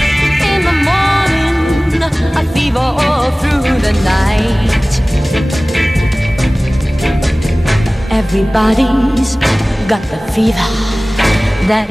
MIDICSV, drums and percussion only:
0, 0, Header, 1, 2, 480
1, 0, Start_track
1, 0, Key_signature, -2, "minor"
1, 0, Tempo, 869565
1, 18, Time_signature, 4, 2, 24, 8
1, 6439, End_track
2, 0, Start_track
2, 0, Title_t, "Drums"
2, 1938, Note_on_c, 9, 36, 111
2, 1940, Note_on_c, 9, 42, 80
2, 1993, Note_off_c, 9, 36, 0
2, 1995, Note_off_c, 9, 42, 0
2, 2084, Note_on_c, 9, 38, 42
2, 2139, Note_off_c, 9, 38, 0
2, 2174, Note_on_c, 9, 46, 89
2, 2229, Note_off_c, 9, 46, 0
2, 2318, Note_on_c, 9, 42, 42
2, 2374, Note_off_c, 9, 42, 0
2, 2419, Note_on_c, 9, 42, 80
2, 2423, Note_on_c, 9, 38, 125
2, 2474, Note_off_c, 9, 42, 0
2, 2478, Note_off_c, 9, 38, 0
2, 2565, Note_on_c, 9, 38, 35
2, 2621, Note_off_c, 9, 38, 0
2, 2662, Note_on_c, 9, 42, 71
2, 2717, Note_off_c, 9, 42, 0
2, 2800, Note_on_c, 9, 42, 50
2, 2855, Note_off_c, 9, 42, 0
2, 2895, Note_on_c, 9, 42, 83
2, 2951, Note_off_c, 9, 42, 0
2, 3036, Note_on_c, 9, 42, 46
2, 3091, Note_off_c, 9, 42, 0
2, 3137, Note_on_c, 9, 42, 62
2, 3193, Note_off_c, 9, 42, 0
2, 3378, Note_on_c, 9, 42, 87
2, 3384, Note_on_c, 9, 38, 104
2, 3433, Note_off_c, 9, 42, 0
2, 3439, Note_off_c, 9, 38, 0
2, 3617, Note_on_c, 9, 36, 79
2, 3620, Note_on_c, 9, 42, 68
2, 3672, Note_off_c, 9, 36, 0
2, 3675, Note_off_c, 9, 42, 0
2, 3757, Note_on_c, 9, 36, 89
2, 3812, Note_off_c, 9, 36, 0
2, 3856, Note_on_c, 9, 42, 76
2, 3911, Note_off_c, 9, 42, 0
2, 3997, Note_on_c, 9, 36, 86
2, 4052, Note_off_c, 9, 36, 0
2, 4096, Note_on_c, 9, 42, 69
2, 4151, Note_off_c, 9, 42, 0
2, 4337, Note_on_c, 9, 42, 86
2, 4341, Note_on_c, 9, 38, 109
2, 4393, Note_off_c, 9, 42, 0
2, 4396, Note_off_c, 9, 38, 0
2, 4482, Note_on_c, 9, 38, 56
2, 4537, Note_off_c, 9, 38, 0
2, 4575, Note_on_c, 9, 42, 68
2, 4630, Note_off_c, 9, 42, 0
2, 4718, Note_on_c, 9, 38, 54
2, 4773, Note_off_c, 9, 38, 0
2, 4814, Note_on_c, 9, 42, 89
2, 4870, Note_off_c, 9, 42, 0
2, 5061, Note_on_c, 9, 42, 59
2, 5116, Note_off_c, 9, 42, 0
2, 5195, Note_on_c, 9, 36, 92
2, 5251, Note_off_c, 9, 36, 0
2, 5294, Note_on_c, 9, 42, 94
2, 5302, Note_on_c, 9, 38, 116
2, 5349, Note_off_c, 9, 42, 0
2, 5357, Note_off_c, 9, 38, 0
2, 5538, Note_on_c, 9, 36, 90
2, 5540, Note_on_c, 9, 42, 72
2, 5594, Note_off_c, 9, 36, 0
2, 5595, Note_off_c, 9, 42, 0
2, 5676, Note_on_c, 9, 36, 98
2, 5731, Note_off_c, 9, 36, 0
2, 5777, Note_on_c, 9, 36, 105
2, 5777, Note_on_c, 9, 42, 76
2, 5832, Note_off_c, 9, 36, 0
2, 5832, Note_off_c, 9, 42, 0
2, 5924, Note_on_c, 9, 38, 46
2, 5979, Note_off_c, 9, 38, 0
2, 6020, Note_on_c, 9, 46, 81
2, 6075, Note_off_c, 9, 46, 0
2, 6159, Note_on_c, 9, 42, 42
2, 6214, Note_off_c, 9, 42, 0
2, 6258, Note_on_c, 9, 42, 78
2, 6263, Note_on_c, 9, 38, 106
2, 6313, Note_off_c, 9, 42, 0
2, 6319, Note_off_c, 9, 38, 0
2, 6404, Note_on_c, 9, 38, 37
2, 6439, Note_off_c, 9, 38, 0
2, 6439, End_track
0, 0, End_of_file